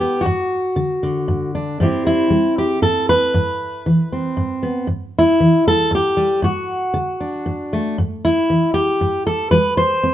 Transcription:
0.00 0.20 G2 medium
0.00 0.22 B3 soft
0.00 0.24 G4 medium
0.21 1.52 F#4 medium
0.26 0.72 G2 medium
0.76 1.02 D3 medium
1.03 1.80 D3 soft
1.28 1.74 G2 medium
1.55 1.77 D4 soft
1.80 2.26 G2 medium
1.80 2.29 G3 soft
1.80 3.32 C4 soft
1.80 2.07 E4 soft
1.80 2.06 G4 soft
2.07 2.58 E4 medium
2.30 2.77 G3 medium
2.58 2.82 G4 medium
2.82 3.29 G2 medium
2.82 3.08 A4 medium
3.09 4.64 B4 medium
3.34 3.81 G2 medium
3.86 4.33 E3 medium
4.12 4.87 C4 soft
4.37 4.84 G2 medium
4.63 4.86 B3 soft
4.87 5.35 G2 medium
5.18 5.67 E4 medium
5.40 5.87 E3 medium
5.68 5.93 A4 loud
5.91 6.39 G2 medium
5.91 6.44 G4 medium
6.17 6.44 G3 soft
6.42 6.90 G2 medium
6.42 7.99 F#4 medium
6.94 7.41 D3 medium
7.20 7.95 D4 soft
7.46 7.93 G2 medium
7.73 7.96 A3 soft
7.98 8.45 G2 medium
8.25 8.73 E4 medium
8.50 8.97 E3 medium
8.74 9.26 G4 medium
9.01 9.48 G2 medium
9.27 9.51 A4 medium
9.51 9.99 G3 medium
9.51 9.77 B4 loud
9.77 10.13 C5 medium
10.03 10.13 C4 medium

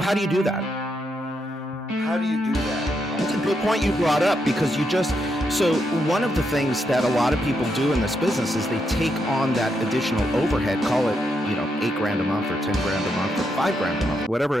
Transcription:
0.00 0.61 G3 loud
0.61 1.89 C3 medium
1.90 2.53 A3 medium
2.53 2.85 D3 medium
2.53 2.86 A3 medium
2.53 2.87 D4 loud
2.53 2.88 F#4 loud
2.53 kick loud
2.53 crash loud
2.86 3.17 D3 medium
2.86 3.18 A3 medium
2.86 3.19 D4 medium
2.86 3.20 F#4 medium
2.86 kick medium
3.17 3.48 D3 medium
3.17 3.49 A3 medium
3.17 3.49 D4 medium
3.17 3.50 F#4 loud
3.17 snare loud
3.17 open hi-hat medium
3.49 3.79 D3 medium
3.49 3.81 A3 medium
3.49 3.81 D4 medium
3.49 3.83 F#4 loud
3.81 4.12 D3 loud
3.81 4.14 A3 medium
3.81 4.14 D4 loud
3.81 4.15 F#4 loud
3.81 kick loud
3.81 open hi-hat medium
4.14 4.43 D3 medium
4.14 4.45 A3 medium
4.14 4.46 D4 medium
4.14 4.46 F#4 medium
4.44 4.76 D3 medium
4.44 4.78 A3 medium
4.44 4.78 D4 medium
4.44 4.79 F#4 medium
4.44 snare loud
4.44 open hi-hat medium
4.77 5.10 D3 medium
4.77 5.11 A3 medium
4.77 5.11 D4 medium
4.77 5.12 F#4 medium
5.09 5.41 D3 medium
5.09 5.43 A3 loud
5.09 5.43 D4 medium
5.09 kick loud
5.09 open hi-hat medium
5.13 5.44 F#4 loud
5.41 5.71 D3 medium
5.41 5.73 A3 medium
5.41 5.74 D4 loud
5.41 5.74 F#4 loud
5.41 kick medium
5.72 6.04 D3 medium
5.72 6.05 A3 medium
5.72 6.05 D4 medium
5.72 6.06 F#4 medium
5.72 snare loud
5.72 open hi-hat medium
6.05 6.35 D3 medium
6.05 6.37 A3 medium
6.05 6.37 D4 loud
6.05 6.38 F#4 medium
6.36 6.67 D3 medium
6.36 6.69 A3 loud
6.36 6.69 D4 loud
6.36 6.70 F#4 loud
6.36 kick loud
6.36 open hi-hat medium
6.68 6.99 D3 medium
6.68 7.01 A3 medium
6.68 7.01 D4 medium
6.68 7.02 F#4 medium
6.99 7.30 D3 medium
6.99 7.33 A3 medium
6.99 7.31 D4 loud
6.99 snare loud
6.99 open hi-hat medium
7.03 7.32 F#4 loud
7.31 7.61 A2 medium
7.31 7.62 E3 loud
7.31 7.64 A3 loud
7.31 7.64 C4 loud
7.31 7.65 E4 loud
7.31 kick loud
7.63 7.93 A2 medium
7.63 7.93 E3 medium
7.63 7.96 A3 medium
7.63 7.95 C4 loud
7.63 7.96 E4 medium
7.63 open hi-hat medium
7.94 8.25 A2 medium
7.94 8.27 E3 medium
7.94 8.28 A3 loud
7.94 8.28 C4 loud
7.94 8.28 E4 loud
7.94 kick medium
8.27 8.56 A2 medium
8.27 8.57 E3 medium
8.27 8.59 A3 medium
8.27 8.59 C4 medium
8.27 8.59 E4 loud
8.27 snare loud
8.27 open hi-hat medium
8.57 8.89 A2 medium
8.57 8.90 E3 medium
8.57 8.91 A3 medium
8.57 8.91 C4 medium
8.57 8.92 E4 medium
8.90 9.21 A2 loud
8.90 9.22 E3 loud
8.90 9.24 A3 loud
8.90 9.24 C4 loud
8.90 9.25 E4 loud
8.90 kick loud
8.90 open hi-hat medium
9.22 9.53 A2 medium
9.22 9.54 E3 medium
9.22 9.56 A3 medium
9.22 9.56 C4 medium
9.22 9.56 E4 loud
9.54 9.85 A2 loud
9.54 9.85 E3 loud
9.54 9.87 A3 medium
9.54 9.87 C4 medium
9.54 9.88 E4 loud
9.54 snare loud
9.54 open hi-hat medium
9.86 10.17 A2 medium
9.86 10.17 E3 medium
9.86 10.20 A3 medium
9.86 10.18 C4 medium
9.86 10.18 E4 loud
10.17 10.49 D3 loud
10.17 10.50 A3 loud
10.17 10.51 D4 loud
10.17 kick loud
10.17 open hi-hat medium
10.22 10.52 F#4 loud
10.50 10.81 D3 medium
10.50 10.82 A3 medium
10.50 10.83 D4 medium
10.50 10.84 F#4 loud
10.50 kick medium
10.82 11.12 D3 medium
10.82 11.14 A3 loud
10.82 11.14 D4 medium
10.82 11.15 F#4 loud
10.82 snare loud
10.82 open hi-hat medium
11.14 11.43 D3 medium
11.14 11.44 A3 medium
11.14 11.45 D4 loud
11.14 11.46 F#4 loud
11.44 11.78 D3 medium
11.44 11.79 A3 loud
11.44 11.79 D4 loud
11.44 11.80 F#4 loud
11.79 12.08 D3 medium
11.79 12.09 A3 medium
11.79 12.10 D4 loud
11.79 12.11 F#4 medium
12.10 12.40 D3 loud
12.10 12.41 A3 loud
12.10 12.42 D4 loud
12.10 12.43 F#4 loud
12.42 12.71 D3 medium
12.42 12.72 A3 medium
12.42 12.72 D4 medium
12.42 12.73 F#4 medium
12.73 13.04 D3 medium
12.73 13.05 F#3 medium
12.73 13.07 A3 loud
12.73 kick loud
12.73 crash loud
12.73 crash medium
12.77 13.08 D4 loud
13.04 13.35 D3 medium
13.04 13.25 F#3 medium
13.04 13.22 A3 medium
13.04 crash medium
13.09 13.20 D4 medium
13.21 13.38 A3 medium
13.21 13.40 D4 medium
13.25 13.37 F#3 medium
13.35 13.68 D3 medium
13.35 13.70 F#3 medium
13.35 13.71 A3 loud
13.35 snare loud
13.35 crash medium
13.41 13.73 D4 medium
13.69 14.16 D3 medium
13.69 13.88 F#3 medium
13.69 13.86 A3 medium
13.69 crash medium
13.73 13.84 D4 medium
13.84 14.18 A3 medium
13.84 14.16 D4 medium
13.89 14.20 F#3 medium
14.01 kick loud
14.01 crash medium
14.16 14.27 A3 medium
14.16 14.27 D4 medium
14.21 14.27 F#3 medium

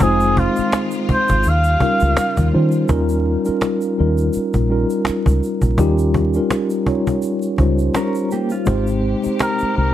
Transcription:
0.00 0.46 F1 loud
0.00 1.43 D#3 medium
0.00 1.43 G#3 medium
0.00 1.21 G#3 loud
0.00 1.21 C4 medium
0.00 1.21 D#4 medium
0.00 2.86 F4 medium
0.00 1.22 F4 medium
0.00 0.41 G#4 loud
0.00 1.22 C5 loud
0.00 cajon bass loud
0.20 shaker soft
0.37 0.84 F4 medium
0.37 cajon bass medium
0.56 muted fingered electric bass stroke soft
0.56 shaker soft
0.72 finger snap medium
0.72 cajon slap loud
0.72 shaker medium
0.91 shaker soft
1.09 1.51 C5 medium
1.09 muted fingered electric bass stroke soft
1.09 cajon bass loud
1.28 1.43 G#1 medium
1.28 cajon bass medium
1.28 shaker soft
1.43 1.75 D#2 loud
1.43 2.87 C#3 medium
1.43 2.87 G3 medium
1.43 cajon slap soft
1.43 shaker medium
1.49 2.55 F5 loud
1.64 shaker soft
1.80 2.42 G3 medium
1.80 2.42 C#4 medium
1.80 2.42 D#4 medium
1.80 2.42 F4 medium
1.80 2.43 A#4 medium
1.80 muted fingered electric bass stroke soft
1.80 cajon bass medium
2.00 2.15 C#2 loud
2.00 shaker medium
2.17 finger snap medium
2.17 cajon slap loud
2.17 shaker medium
2.37 2.51 D#2 medium
2.37 cajon bass medium
2.37 shaker soft
2.51 2.84 D#3 medium
2.51 2.83 G3 medium
2.51 2.84 C#4 medium
2.51 2.84 D#4 medium
2.51 2.84 F4 medium
2.51 2.84 C5 medium
2.51 cajon slap soft
2.72 shaker medium
2.89 3.35 D#2 medium
2.89 3.35 G3 loud
2.89 3.35 C#4 loud
2.89 3.35 D#4 medium
2.89 3.35 F4 medium
2.89 3.36 A#4 loud
2.89 cajon bass loud
2.89 shaker medium
3.09 shaker soft
3.26 cajon slap soft
3.44 3.89 G3 medium
3.44 3.89 C#4 medium
3.44 3.89 D#4 medium
3.44 3.90 F4 medium
3.44 3.90 A#4 medium
3.44 shaker medium
3.48 muted fingered electric bass stroke soft
3.61 finger snap medium
3.61 cajon slap loud
3.61 shaker medium
3.81 shaker soft
3.97 4.28 D#2 medium
3.97 4.59 G3 medium
3.97 4.59 C#4 medium
3.97 4.59 D#4 medium
3.97 4.59 F4 medium
3.97 4.60 A#4 medium
3.97 cajon slap soft
4.18 shaker soft
4.33 muted fingered electric bass stroke soft
4.33 cajon slap soft
4.33 shaker medium
4.54 4.84 A#1 medium
4.54 cajon bass medium
4.54 shaker soft
4.68 5.61 G3 medium
4.68 5.62 C#4 medium
4.68 5.62 D#4 medium
4.68 5.62 F4 medium
4.68 5.62 A#4 medium
4.68 cajon slap soft
4.90 shaker soft
5.05 finger snap medium
5.05 cajon slap loud
5.05 shaker medium
5.09 muted fingered electric bass stroke soft
5.26 5.40 C#2 medium
5.26 cajon bass medium
5.26 shaker soft
5.40 cajon slap soft
5.40 shaker soft
5.61 5.76 A#1 medium
5.61 cajon bass medium
5.61 shaker soft
5.78 6.37 D#2 loud
5.78 6.24 G3 loud
5.78 6.24 C#4 medium
5.78 6.24 D#4 medium
5.78 6.24 F4 medium
5.78 6.25 G4 loud
5.78 cajon bass loud
5.78 shaker medium
5.98 shaker soft
6.14 cajon bass medium
6.34 6.78 G3 medium
6.34 6.79 C#4 medium
6.34 6.79 D#4 medium
6.34 6.79 F4 medium
6.34 6.79 A#4 medium
6.34 shaker soft
6.51 finger snap medium
6.51 cajon slap loud
6.51 shaker medium
6.70 shaker soft
6.86 7.48 G3 medium
6.86 7.48 C#4 medium
6.86 7.48 D#4 medium
6.86 7.48 F4 medium
6.86 7.49 C#5 medium
6.86 cajon bass medium
7.07 cajon bass medium
7.07 shaker soft
7.22 cajon slap soft
7.22 shaker medium
7.42 shaker soft
7.58 7.88 C#2 medium
7.58 8.50 G3 medium
7.58 8.50 C#4 medium
7.58 8.51 D#4 medium
7.58 8.51 F4 medium
7.58 8.51 C5 medium
7.58 cajon bass medium
7.79 shaker soft
7.95 8.30 C#4 medium
7.95 8.30 A#4 medium
7.95 finger snap medium
7.95 cajon slap loud
7.95 shaker medium
8.15 shaker soft
8.29 8.51 G4 medium
8.29 cajon slap soft
8.29 shaker soft
8.33 8.51 A#3 medium
8.50 8.86 F4 medium
8.50 shaker medium
8.65 9.13 G#1 loud
8.65 9.93 C3 medium
8.65 9.12 G#3 loud
8.65 9.93 G#3 medium
8.65 9.12 C4 medium
8.65 9.13 D#4 medium
8.65 9.93 G4 medium
8.65 9.13 G4 medium
8.65 9.13 C5 loud
8.65 cajon bass loud
8.65 shaker medium
8.87 shaker soft
9.04 cajon slap soft
9.22 9.93 G#3 medium
9.22 9.93 C4 medium
9.22 9.93 D#4 medium
9.22 9.93 G4 medium
9.22 9.93 C5 medium
9.22 muted fingered electric bass stroke soft
9.22 shaker soft
9.39 9.75 A#4 medium
9.39 finger snap medium
9.39 cajon slap loud
9.39 shaker medium
9.59 muted fingered electric bass stroke soft
9.59 shaker soft
9.77 9.93 C2 medium
9.77 9.93 A#4 medium
9.77 cajon slap soft

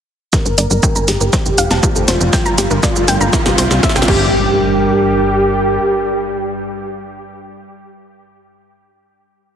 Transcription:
0.33 4.07 G2 medium
0.33 1.32 G3 medium
0.33 4.07 G3 medium
0.33 1.32 D4 medium
0.33 0.39 G4 medium
0.33 1.32 A#4 medium
0.33 1.09 A#4 loud
0.33 kick loud
0.33 snare soft
0.33 riser medium
0.33 shaker medium
0.46 0.55 G1 medium
0.46 0.55 A#4 medium
0.46 shaker soft
0.58 0.68 G1 loud
0.58 0.68 D5 medium
0.58 open hi-hat loud
0.58 shaker medium
0.71 0.80 G1 medium
0.71 shaker soft
0.83 0.93 G5 loud
0.83 kick loud
0.83 shaker medium
0.95 1.05 G1 medium
0.95 1.05 A#5 medium
0.95 shaker soft
1.08 1.18 G1 medium
1.08 2.10 G4 loud
1.08 1.14 G4 medium
1.08 snare medium
1.08 open hi-hat loud
1.08 shaker medium
1.21 1.30 G1 medium
1.21 1.30 A#4 medium
1.21 shaker soft
1.33 2.32 A3 medium
1.33 2.32 F4 medium
1.33 2.32 C5 medium
1.33 1.43 C5 medium
1.33 kick loud
1.33 snare medium
1.33 shaker medium
1.46 1.55 F1 medium
1.46 shaker soft
1.58 1.68 F1 loud
1.58 1.68 F5 loud
1.58 open hi-hat loud
1.58 shaker medium
1.71 1.80 F1 medium
1.71 1.80 A5 medium
1.71 snare medium
1.71 shaker soft
1.83 1.89 F4 medium
1.83 kick loud
1.83 shaker medium
1.95 2.05 F1 medium
1.95 2.05 A4 medium
1.95 shaker soft
2.08 2.18 F1 loud
2.08 4.08 F4 loud
2.08 2.18 C5 medium
2.08 snare medium
2.08 open hi-hat loud
2.08 shaker medium
2.21 2.30 F1 medium
2.21 shaker soft
2.33 4.06 G3 medium
2.33 3.32 D4 medium
2.33 3.32 A#4 medium
2.33 2.43 G5 medium
2.33 kick loud
2.33 snare medium
2.33 shaker medium
2.46 2.55 G1 medium
2.46 2.55 A#5 medium
2.46 shaker soft
2.58 2.68 G1 loud
2.58 2.64 G4 medium
2.58 snare medium
2.58 open hi-hat loud
2.58 shaker medium
2.71 2.80 G1 medium
2.71 2.80 A#4 medium
2.71 shaker soft
2.83 2.93 D5 medium
2.83 kick loud
2.83 snare medium
2.83 shaker medium
2.96 3.05 G1 medium
2.96 shaker soft
3.08 3.18 G1 medium
3.08 3.18 G5 loud
3.08 snare medium
3.08 open hi-hat loud
3.08 shaker medium
3.21 3.30 G1 medium
3.21 3.30 A#5 medium
3.21 shaker soft
3.33 3.39 E4 medium
3.33 4.07 C5 medium
3.33 4.07 E5 medium
3.33 kick loud
3.33 snare medium
3.33 shaker medium
3.46 3.55 C2 medium
3.46 3.55 G4 medium
3.46 snare medium
3.46 shaker soft
3.58 3.68 C2 loud
3.58 3.68 C5 medium
3.58 snare loud
3.58 open hi-hat loud
3.58 shaker medium
3.71 3.80 C2 medium
3.71 snare medium
3.71 shaker soft
3.83 3.93 E5 loud
3.83 kick loud
3.83 snare loud
3.83 shaker medium
3.89 snare medium
3.96 4.05 C2 medium
3.96 4.05 G5 medium
3.96 snare medium
3.96 shaker soft
4.02 snare medium
4.08 5.79 G1 loud
4.08 7.04 G2 medium
4.08 7.04 G3 medium
4.08 7.04 D4 medium
4.08 7.04 G4 loud
4.08 4.55 G4 loud
4.08 7.04 A#4 loud
4.08 kick loud
4.08 crash medium
4.08 impact medium

